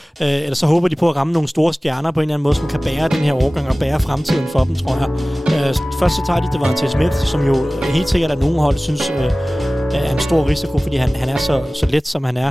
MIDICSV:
0, 0, Header, 1, 5, 480
1, 0, Start_track
1, 0, Key_signature, 3, "major"
1, 0, Tempo, 589971
1, 131, Time_signature, 4, 2, 24, 8
1, 9707, End_track
2, 0, Start_track
2, 0, Title_t, "Tine electric piano"
2, 0, Program_c, 0, 4
2, 2030, Note_on_c, 0, 59, 66
2, 2049, Note_on_c, 0, 61, 62
2, 2069, Note_on_c, 0, 64, 65
2, 2089, Note_on_c, 0, 68, 79
2, 2220, Control_c, 0, 64, 127
2, 3926, Note_off_c, 0, 59, 0
2, 3936, Note_off_c, 0, 61, 0
2, 3946, Note_off_c, 0, 64, 0
2, 3946, Note_on_c, 0, 61, 67
2, 3956, Note_off_c, 0, 68, 0
2, 3966, Note_on_c, 0, 62, 65
2, 3979, Control_c, 0, 64, 0
2, 3988, Note_on_c, 0, 66, 66
2, 4009, Note_on_c, 0, 69, 73
2, 4116, Control_c, 0, 64, 127
2, 4691, Note_on_c, 0, 83, 64
2, 4913, Note_off_c, 0, 83, 0
2, 4929, Note_on_c, 0, 81, 71
2, 5152, Note_off_c, 0, 81, 0
2, 5162, Note_on_c, 0, 78, 66
2, 5388, Note_off_c, 0, 78, 0
2, 5400, Note_off_c, 0, 69, 0
2, 5412, Note_on_c, 0, 76, 68
2, 5550, Note_on_c, 0, 74, 58
2, 5557, Note_on_c, 0, 69, 46
2, 5633, Note_off_c, 0, 76, 0
2, 5642, Note_off_c, 0, 74, 0
2, 5648, Note_off_c, 0, 69, 0
2, 5651, Note_on_c, 0, 74, 61
2, 5653, Note_on_c, 0, 73, 62
2, 5658, Note_on_c, 0, 68, 53
2, 5783, Note_off_c, 0, 73, 0
2, 5786, Note_off_c, 0, 68, 0
2, 5789, Note_off_c, 0, 74, 0
2, 5799, Note_on_c, 0, 74, 57
2, 5801, Note_on_c, 0, 69, 52
2, 5844, Note_off_c, 0, 61, 0
2, 5854, Note_off_c, 0, 62, 0
2, 5864, Note_on_c, 0, 61, 67
2, 5865, Note_off_c, 0, 66, 0
2, 5886, Note_on_c, 0, 64, 62
2, 5900, Control_c, 0, 64, 0
2, 5906, Note_on_c, 0, 68, 63
2, 5919, Note_off_c, 0, 69, 0
2, 5929, Note_on_c, 0, 69, 59
2, 5970, Note_off_c, 0, 69, 0
2, 5978, Note_on_c, 0, 71, 79
2, 6016, Control_c, 0, 64, 127
2, 6021, Note_off_c, 0, 74, 0
2, 7063, Note_off_c, 0, 64, 0
2, 7073, Note_off_c, 0, 68, 0
2, 7110, Note_off_c, 0, 71, 0
2, 7287, Note_off_c, 0, 61, 0
2, 7333, Note_on_c, 0, 78, 58
2, 7338, Note_on_c, 0, 73, 50
2, 7463, Note_off_c, 0, 78, 0
2, 7466, Note_off_c, 0, 73, 0
2, 7470, Note_on_c, 0, 76, 61
2, 7477, Note_on_c, 0, 71, 53
2, 7564, Note_off_c, 0, 76, 0
2, 7568, Note_off_c, 0, 71, 0
2, 7578, Note_on_c, 0, 73, 61
2, 7579, Note_on_c, 0, 68, 53
2, 7705, Note_off_c, 0, 73, 0
2, 7706, Note_off_c, 0, 68, 0
2, 7712, Note_on_c, 0, 69, 60
2, 7717, Note_on_c, 0, 64, 49
2, 7786, Note_on_c, 0, 62, 73
2, 7806, Note_on_c, 0, 66, 61
2, 7816, Note_off_c, 0, 69, 0
2, 7820, Control_c, 0, 64, 0
2, 7826, Note_on_c, 0, 69, 62
2, 7844, Note_on_c, 0, 73, 73
2, 7940, Note_off_c, 0, 64, 0
2, 7945, Control_c, 0, 64, 127
2, 9685, Note_off_c, 0, 62, 0
2, 9695, Note_off_c, 0, 66, 0
2, 9705, Note_off_c, 0, 69, 0
2, 9707, Note_off_c, 0, 73, 0
2, 9707, End_track
3, 0, Start_track
3, 0, Title_t, "Clean electric guitar"
3, 0, Program_c, 1, 27
3, 2528, Note_on_c, 1, 61, 52
3, 2532, Note_on_c, 1, 68, 65
3, 2536, Note_on_c, 1, 71, 63
3, 2703, Note_off_c, 1, 61, 0
3, 2705, Note_off_c, 1, 68, 0
3, 2707, Note_off_c, 1, 71, 0
3, 3487, Note_on_c, 1, 61, 61
3, 3490, Note_on_c, 1, 68, 67
3, 3495, Note_on_c, 1, 71, 66
3, 3663, Note_off_c, 1, 61, 0
3, 3664, Note_off_c, 1, 68, 0
3, 3666, Note_off_c, 1, 71, 0
3, 4444, Note_on_c, 1, 62, 65
3, 4450, Note_on_c, 1, 69, 70
3, 4451, Note_on_c, 1, 73, 72
3, 4621, Note_off_c, 1, 62, 0
3, 4624, Note_off_c, 1, 69, 0
3, 4624, Note_off_c, 1, 73, 0
3, 5405, Note_on_c, 1, 62, 57
3, 5410, Note_on_c, 1, 69, 69
3, 5413, Note_on_c, 1, 73, 71
3, 5581, Note_off_c, 1, 62, 0
3, 5584, Note_off_c, 1, 69, 0
3, 5585, Note_off_c, 1, 73, 0
3, 6361, Note_on_c, 1, 61, 67
3, 6366, Note_on_c, 1, 68, 65
3, 6368, Note_on_c, 1, 71, 64
3, 6539, Note_off_c, 1, 61, 0
3, 6542, Note_off_c, 1, 68, 0
3, 6543, Note_off_c, 1, 71, 0
3, 7321, Note_on_c, 1, 61, 60
3, 7325, Note_on_c, 1, 68, 63
3, 7329, Note_on_c, 1, 71, 73
3, 7499, Note_off_c, 1, 61, 0
3, 7501, Note_off_c, 1, 68, 0
3, 7503, Note_off_c, 1, 71, 0
3, 8282, Note_on_c, 1, 62, 62
3, 8285, Note_on_c, 1, 69, 65
3, 8291, Note_on_c, 1, 73, 71
3, 8460, Note_off_c, 1, 62, 0
3, 8461, Note_off_c, 1, 69, 0
3, 8464, Note_off_c, 1, 73, 0
3, 9242, Note_on_c, 1, 62, 55
3, 9249, Note_on_c, 1, 69, 63
3, 9253, Note_on_c, 1, 73, 64
3, 9420, Note_off_c, 1, 62, 0
3, 9423, Note_off_c, 1, 69, 0
3, 9426, Note_off_c, 1, 73, 0
3, 9707, End_track
4, 0, Start_track
4, 0, Title_t, "Fingered electric bass"
4, 0, Program_c, 2, 33
4, 2050, Note_on_c, 2, 33, 83
4, 2451, Note_off_c, 2, 33, 0
4, 2769, Note_on_c, 2, 38, 83
4, 2969, Note_off_c, 2, 38, 0
4, 3011, Note_on_c, 2, 37, 83
4, 3211, Note_off_c, 2, 37, 0
4, 3249, Note_on_c, 2, 32, 75
4, 3365, Note_off_c, 2, 32, 0
4, 3731, Note_on_c, 2, 30, 81
4, 3931, Note_off_c, 2, 30, 0
4, 3966, Note_on_c, 2, 35, 95
4, 4368, Note_off_c, 2, 35, 0
4, 4687, Note_on_c, 2, 37, 91
4, 4927, Note_off_c, 2, 37, 0
4, 4927, Note_on_c, 2, 35, 86
4, 5128, Note_off_c, 2, 35, 0
4, 5167, Note_on_c, 2, 35, 71
4, 5284, Note_off_c, 2, 35, 0
4, 5644, Note_on_c, 2, 28, 79
4, 5846, Note_off_c, 2, 28, 0
4, 5884, Note_on_c, 2, 33, 76
4, 6813, Note_off_c, 2, 33, 0
4, 6845, Note_on_c, 2, 37, 80
4, 7047, Note_off_c, 2, 37, 0
4, 7084, Note_on_c, 2, 32, 73
4, 7202, Note_off_c, 2, 32, 0
4, 7463, Note_on_c, 2, 33, 80
4, 7549, Note_off_c, 2, 33, 0
4, 7566, Note_on_c, 2, 30, 73
4, 7768, Note_off_c, 2, 30, 0
4, 7805, Note_on_c, 2, 35, 90
4, 8734, Note_off_c, 2, 35, 0
4, 8767, Note_on_c, 2, 37, 81
4, 9008, Note_off_c, 2, 37, 0
4, 9008, Note_on_c, 2, 35, 86
4, 9125, Note_off_c, 2, 35, 0
4, 9247, Note_on_c, 2, 33, 78
4, 9448, Note_off_c, 2, 33, 0
4, 9625, Note_on_c, 2, 28, 86
4, 9707, Note_off_c, 2, 28, 0
4, 9707, End_track
5, 0, Start_track
5, 0, Title_t, "Drums"
5, 128, Note_on_c, 9, 42, 47
5, 209, Note_off_c, 9, 42, 0
5, 610, Note_on_c, 9, 42, 50
5, 691, Note_off_c, 9, 42, 0
5, 1090, Note_on_c, 9, 42, 51
5, 1171, Note_off_c, 9, 42, 0
5, 1569, Note_on_c, 9, 42, 47
5, 1651, Note_off_c, 9, 42, 0
5, 2048, Note_on_c, 9, 42, 85
5, 2050, Note_on_c, 9, 36, 84
5, 2130, Note_off_c, 9, 42, 0
5, 2131, Note_off_c, 9, 36, 0
5, 2291, Note_on_c, 9, 62, 46
5, 2297, Note_on_c, 9, 42, 62
5, 2372, Note_off_c, 9, 62, 0
5, 2379, Note_off_c, 9, 42, 0
5, 2433, Note_on_c, 9, 42, 52
5, 2514, Note_off_c, 9, 42, 0
5, 2531, Note_on_c, 9, 63, 66
5, 2534, Note_on_c, 9, 42, 70
5, 2540, Note_on_c, 9, 38, 101
5, 2612, Note_off_c, 9, 63, 0
5, 2615, Note_off_c, 9, 42, 0
5, 2621, Note_off_c, 9, 38, 0
5, 2769, Note_on_c, 9, 36, 82
5, 2772, Note_on_c, 9, 42, 67
5, 2773, Note_on_c, 9, 64, 69
5, 2851, Note_off_c, 9, 36, 0
5, 2854, Note_off_c, 9, 42, 0
5, 2854, Note_off_c, 9, 64, 0
5, 2906, Note_on_c, 9, 42, 45
5, 2987, Note_off_c, 9, 42, 0
5, 3009, Note_on_c, 9, 62, 46
5, 3009, Note_on_c, 9, 64, 67
5, 3011, Note_on_c, 9, 36, 74
5, 3020, Note_on_c, 9, 42, 84
5, 3090, Note_off_c, 9, 62, 0
5, 3090, Note_off_c, 9, 64, 0
5, 3093, Note_off_c, 9, 36, 0
5, 3101, Note_off_c, 9, 42, 0
5, 3250, Note_on_c, 9, 36, 80
5, 3254, Note_on_c, 9, 42, 62
5, 3331, Note_off_c, 9, 36, 0
5, 3335, Note_off_c, 9, 42, 0
5, 3391, Note_on_c, 9, 42, 56
5, 3472, Note_off_c, 9, 42, 0
5, 3489, Note_on_c, 9, 63, 70
5, 3494, Note_on_c, 9, 42, 74
5, 3499, Note_on_c, 9, 38, 94
5, 3570, Note_off_c, 9, 63, 0
5, 3575, Note_off_c, 9, 42, 0
5, 3580, Note_off_c, 9, 38, 0
5, 3628, Note_on_c, 9, 42, 32
5, 3710, Note_off_c, 9, 42, 0
5, 3727, Note_on_c, 9, 63, 57
5, 3729, Note_on_c, 9, 42, 54
5, 3730, Note_on_c, 9, 36, 88
5, 3808, Note_off_c, 9, 63, 0
5, 3810, Note_off_c, 9, 42, 0
5, 3811, Note_off_c, 9, 36, 0
5, 3864, Note_on_c, 9, 42, 56
5, 3946, Note_off_c, 9, 42, 0
5, 3968, Note_on_c, 9, 42, 87
5, 4050, Note_off_c, 9, 42, 0
5, 4206, Note_on_c, 9, 62, 55
5, 4217, Note_on_c, 9, 42, 67
5, 4287, Note_off_c, 9, 62, 0
5, 4299, Note_off_c, 9, 42, 0
5, 4353, Note_on_c, 9, 42, 52
5, 4434, Note_off_c, 9, 42, 0
5, 4441, Note_on_c, 9, 63, 69
5, 4451, Note_on_c, 9, 42, 73
5, 4457, Note_on_c, 9, 38, 108
5, 4523, Note_off_c, 9, 63, 0
5, 4533, Note_off_c, 9, 42, 0
5, 4538, Note_off_c, 9, 38, 0
5, 4686, Note_on_c, 9, 36, 81
5, 4687, Note_on_c, 9, 42, 66
5, 4768, Note_off_c, 9, 36, 0
5, 4768, Note_off_c, 9, 42, 0
5, 4819, Note_on_c, 9, 42, 44
5, 4900, Note_off_c, 9, 42, 0
5, 4927, Note_on_c, 9, 36, 80
5, 4927, Note_on_c, 9, 62, 48
5, 4937, Note_on_c, 9, 38, 51
5, 5008, Note_off_c, 9, 36, 0
5, 5008, Note_off_c, 9, 62, 0
5, 5019, Note_off_c, 9, 38, 0
5, 5169, Note_on_c, 9, 48, 56
5, 5250, Note_off_c, 9, 48, 0
5, 5306, Note_on_c, 9, 48, 58
5, 5387, Note_off_c, 9, 48, 0
5, 5403, Note_on_c, 9, 63, 71
5, 5405, Note_on_c, 9, 47, 66
5, 5485, Note_off_c, 9, 63, 0
5, 5486, Note_off_c, 9, 47, 0
5, 5643, Note_on_c, 9, 63, 64
5, 5646, Note_on_c, 9, 43, 78
5, 5724, Note_off_c, 9, 63, 0
5, 5727, Note_off_c, 9, 43, 0
5, 5785, Note_on_c, 9, 43, 74
5, 5866, Note_off_c, 9, 43, 0
5, 5883, Note_on_c, 9, 42, 74
5, 5885, Note_on_c, 9, 36, 82
5, 5965, Note_off_c, 9, 42, 0
5, 5966, Note_off_c, 9, 36, 0
5, 6025, Note_on_c, 9, 42, 29
5, 6106, Note_off_c, 9, 42, 0
5, 6134, Note_on_c, 9, 42, 65
5, 6215, Note_off_c, 9, 42, 0
5, 6270, Note_on_c, 9, 42, 51
5, 6352, Note_off_c, 9, 42, 0
5, 6372, Note_on_c, 9, 42, 70
5, 6378, Note_on_c, 9, 37, 102
5, 6453, Note_off_c, 9, 42, 0
5, 6459, Note_off_c, 9, 37, 0
5, 6511, Note_on_c, 9, 42, 32
5, 6593, Note_off_c, 9, 42, 0
5, 6605, Note_on_c, 9, 36, 78
5, 6608, Note_on_c, 9, 42, 64
5, 6686, Note_off_c, 9, 36, 0
5, 6689, Note_off_c, 9, 42, 0
5, 6740, Note_on_c, 9, 42, 44
5, 6821, Note_off_c, 9, 42, 0
5, 6846, Note_on_c, 9, 36, 77
5, 6853, Note_on_c, 9, 42, 80
5, 6927, Note_off_c, 9, 36, 0
5, 6934, Note_off_c, 9, 42, 0
5, 7085, Note_on_c, 9, 36, 73
5, 7087, Note_on_c, 9, 42, 53
5, 7166, Note_off_c, 9, 36, 0
5, 7169, Note_off_c, 9, 42, 0
5, 7226, Note_on_c, 9, 42, 53
5, 7307, Note_off_c, 9, 42, 0
5, 7327, Note_on_c, 9, 42, 71
5, 7332, Note_on_c, 9, 37, 86
5, 7408, Note_off_c, 9, 42, 0
5, 7413, Note_off_c, 9, 37, 0
5, 7461, Note_on_c, 9, 42, 31
5, 7542, Note_off_c, 9, 42, 0
5, 7564, Note_on_c, 9, 42, 48
5, 7567, Note_on_c, 9, 36, 74
5, 7645, Note_off_c, 9, 42, 0
5, 7648, Note_off_c, 9, 36, 0
5, 7705, Note_on_c, 9, 42, 52
5, 7786, Note_off_c, 9, 42, 0
5, 7809, Note_on_c, 9, 42, 84
5, 7891, Note_off_c, 9, 42, 0
5, 7950, Note_on_c, 9, 42, 27
5, 8032, Note_off_c, 9, 42, 0
5, 8058, Note_on_c, 9, 42, 60
5, 8140, Note_off_c, 9, 42, 0
5, 8195, Note_on_c, 9, 42, 50
5, 8277, Note_off_c, 9, 42, 0
5, 8293, Note_on_c, 9, 42, 75
5, 8299, Note_on_c, 9, 37, 97
5, 8374, Note_off_c, 9, 42, 0
5, 8380, Note_off_c, 9, 37, 0
5, 8527, Note_on_c, 9, 36, 82
5, 8529, Note_on_c, 9, 42, 67
5, 8609, Note_off_c, 9, 36, 0
5, 8610, Note_off_c, 9, 42, 0
5, 8661, Note_on_c, 9, 42, 45
5, 8742, Note_off_c, 9, 42, 0
5, 8767, Note_on_c, 9, 36, 78
5, 8772, Note_on_c, 9, 42, 82
5, 8849, Note_off_c, 9, 36, 0
5, 8853, Note_off_c, 9, 42, 0
5, 9006, Note_on_c, 9, 36, 81
5, 9011, Note_on_c, 9, 42, 58
5, 9088, Note_off_c, 9, 36, 0
5, 9092, Note_off_c, 9, 42, 0
5, 9145, Note_on_c, 9, 42, 56
5, 9227, Note_off_c, 9, 42, 0
5, 9249, Note_on_c, 9, 42, 70
5, 9254, Note_on_c, 9, 37, 87
5, 9331, Note_off_c, 9, 42, 0
5, 9336, Note_off_c, 9, 37, 0
5, 9484, Note_on_c, 9, 46, 38
5, 9565, Note_off_c, 9, 46, 0
5, 9619, Note_on_c, 9, 42, 51
5, 9625, Note_on_c, 9, 36, 86
5, 9701, Note_off_c, 9, 42, 0
5, 9707, Note_off_c, 9, 36, 0
5, 9707, End_track
0, 0, End_of_file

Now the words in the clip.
øh, eller så håber de på at ramme nogle store stjerner på en eller anden måde, som kan bære den her overgang og bære fremtiden for dem, tror jeg. Øh, først så tager de Devante Smith, som jo helt sikkert er nogen hold, synes øh, er en stor risiko, fordi han, han er så, så let, som han er.